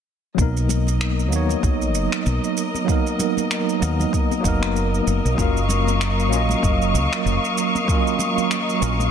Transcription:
0.35 1.32 B1 medium
0.35 1.27 F#3 medium
0.35 1.28 A#3 medium
0.35 1.29 B3 medium
0.35 9.10 A#4 medium
0.35 5.34 D#5 medium
0.35 9.10 D#5 medium
0.35 9.10 D#6 medium
0.35 kick loud
0.39 1.30 D#4 medium
0.39 1.31 A#4 medium
0.39 shaker soft
0.57 shaker soft
0.69 high conga medium
0.69 low conga medium
0.69 shaker medium
0.87 high conga medium
0.87 shaker soft
1.01 finger snap medium
1.01 shaker soft
1.19 shaker soft
1.28 1.54 D#2 medium
1.28 2.83 F#3 medium
1.28 2.84 A#3 medium
1.28 2.85 B3 medium
1.33 2.86 D#4 medium
1.33 2.87 C#5 medium
1.33 shaker medium
1.49 low conga medium
1.49 shaker soft
1.63 1.95 B1 medium
1.63 kick loud
1.63 shaker soft
1.82 shaker soft
1.95 2.06 F#1 medium
1.95 shaker medium
2.12 finger snap medium
2.12 shaker soft
2.26 2.38 B1 medium
2.26 shaker soft
2.44 shaker soft
2.57 shaker medium
2.74 high conga medium
2.74 shaker soft
2.84 3.77 F#3 medium
2.84 3.78 A#3 medium
2.84 3.79 B3 medium
2.84 kick loud
2.89 3.80 D#4 medium
2.89 3.81 A#4 loud
2.89 shaker soft
3.07 shaker soft
3.19 high conga medium
3.19 low conga medium
3.19 shaker medium
3.37 high conga medium
3.37 shaker soft
3.51 finger snap medium
3.51 shaker soft
3.69 shaker soft
3.80 4.04 D#2 medium
3.80 4.39 F#3 medium
3.80 4.41 A#3 medium
3.80 4.41 B3 medium
3.80 4.42 D#4 medium
3.80 4.42 A#4 medium
3.80 shaker medium
4.00 high conga medium
4.00 low conga medium
4.00 shaker soft
4.13 kick loud
4.13 shaker soft
4.31 high conga medium
4.31 shaker soft
4.40 4.99 F#1 medium
4.40 5.33 F#3 medium
4.40 5.34 A#3 medium
4.40 kick loud
4.45 5.35 B3 medium
4.45 5.36 D#4 medium
4.45 5.37 A#4 loud
4.45 shaker medium
4.63 finger snap medium
4.63 shaker soft
4.76 shaker soft
4.94 shaker soft
5.07 5.18 F#1 medium
5.07 shaker medium
5.25 5.33 B1 medium
5.25 shaker soft
5.34 6.32 F#1 medium
5.34 6.27 F#3 medium
5.34 6.28 A#3 medium
5.34 6.29 C#4 medium
5.34 9.10 F5 medium
5.34 9.10 C#6 medium
5.34 kick loud
5.39 6.30 F4 medium
5.39 6.31 A#4 medium
5.39 shaker soft
5.57 shaker soft
5.69 high conga medium
5.69 low conga medium
5.69 shaker medium
5.87 high conga medium
5.87 shaker soft
6.01 finger snap medium
6.01 shaker soft
6.20 shaker soft
6.28 6.54 A#1 medium
6.28 7.83 F#3 medium
6.28 7.84 A#3 medium
6.28 7.85 C#4 medium
6.33 7.86 F4 medium
6.33 7.87 D#5 loud
6.33 shaker medium
6.49 low conga medium
6.49 shaker soft
6.63 6.96 F#1 medium
6.63 kick loud
6.63 shaker soft
6.82 shaker soft
6.94 7.06 C#2 medium
6.94 shaker medium
7.13 finger snap medium
7.13 shaker soft
7.26 7.37 F#1 medium
7.26 shaker soft
7.45 shaker soft
7.58 shaker medium
7.75 high conga medium
7.75 shaker soft
7.84 8.77 F#3 medium
7.84 8.78 A#3 medium
7.84 8.79 C#4 medium
7.84 kick loud
7.89 8.80 F4 medium
7.89 8.81 A#4 medium
7.89 shaker soft
8.07 shaker soft
8.19 high conga medium
8.19 low conga medium
8.19 shaker medium
8.38 high conga medium
8.38 shaker soft
8.51 finger snap medium
8.51 shaker soft
8.70 shaker soft
8.80 9.10 A#1 medium
8.80 9.10 F#3 medium
8.80 9.10 A#3 medium
8.80 9.10 C#4 medium
8.80 9.10 F4 medium
8.80 9.10 A#4 medium
8.80 shaker medium
9.00 high conga medium
9.00 low conga medium
9.00 shaker soft

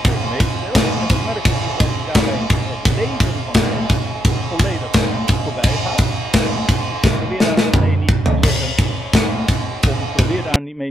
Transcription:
0.05 kick loud
0.05 ride loud
0.40 kick medium
0.40 ride medium
0.75 kick loud
0.75 snare loud
0.75 ride loud
1.10 kick medium
1.10 ride medium
1.45 kick loud
1.45 ride loud
1.80 kick medium
1.80 ride medium
2.15 kick loud
2.15 snare loud
2.15 ride loud
2.50 kick loud
2.50 ride medium
2.85 kick loud
2.85 ride loud
3.20 kick medium
3.20 ride medium
3.54 kick loud
3.54 snare loud
3.54 ride loud
3.90 kick medium
3.90 ride medium
4.25 kick loud
4.25 ride loud
4.59 kick medium
4.59 ride medium
4.93 kick loud
4.93 snare loud
4.93 ride loud
5.28 kick medium
5.28 ride medium
5.63 kick loud
5.63 ride loud
5.98 kick medium
5.98 ride medium
6.33 kick loud
6.33 snare loud
6.33 ride loud
6.69 kick medium
6.69 ride medium
7.04 kick loud
7.04 snare medium
7.40 snare medium
7.57 snare medium
7.74 kick loud
7.74 mid tom medium
8.09 kick loud
8.26 floor tom medium
8.43 kick loud
8.43 crash loud
8.43 splash medium
8.79 kick medium
8.79 ride medium
9.13 kick loud
9.13 snare loud
9.13 ride loud
9.48 kick medium
9.48 ride medium
9.83 kick loud
9.83 ride medium
10.19 kick medium
10.19 ride medium

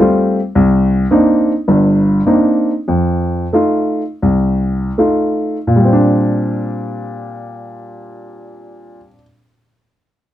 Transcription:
0.00 0.39 G3 medium
0.00 0.39 A3 soft
0.00 0.39 C4 soft
0.00 0.39 F4 medium
0.55 1.04 C2 medium
1.11 1.51 A#3 medium
1.11 1.51 C4 medium
1.11 1.51 D4 medium
1.11 1.51 D#4 medium
1.68 2.19 G1 medium
1.68 2.19 G2 medium
2.26 2.70 A#3 medium
2.26 2.70 C4 soft
2.26 2.70 D4 soft
2.26 2.70 D#4 medium
2.88 3.44 F2 medium
3.53 4.01 A3 medium
3.53 4.01 D#4 soft
3.53 4.02 F4 medium
4.22 4.89 C2 medium
4.98 5.56 A3 soft
4.98 5.56 D#4 soft
4.98 5.56 F4 soft
5.67 8.97 A#2 medium
5.76 9.06 G3 medium
5.85 9.14 C4 soft
5.93 9.23 D4 medium

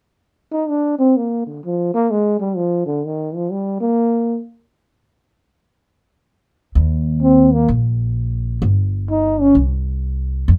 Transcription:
0.52 0.70 D#4 medium
0.69 0.98 D4 medium
0.99 1.18 C4 medium
1.17 1.46 A#3 medium
1.47 1.63 D3 soft
1.64 1.94 F3 medium
1.94 2.12 A#3 medium
2.11 2.39 G#3 medium
2.40 2.58 G3 medium
2.56 2.86 F3 medium
2.86 3.07 D3 medium
3.06 3.36 D#3 medium
3.35 3.53 F3 medium
3.51 3.80 G3 medium
3.81 4.39 A#3 medium
6.75 7.65 D#2 medium
7.22 7.55 C4 medium
7.53 7.69 A#3 medium
7.68 8.58 A#1 medium
8.62 9.51 G1 medium
9.11 9.42 D#4 medium
9.41 9.56 C#4 medium
9.55 10.44 C2 medium
10.48 10.58 F2 medium

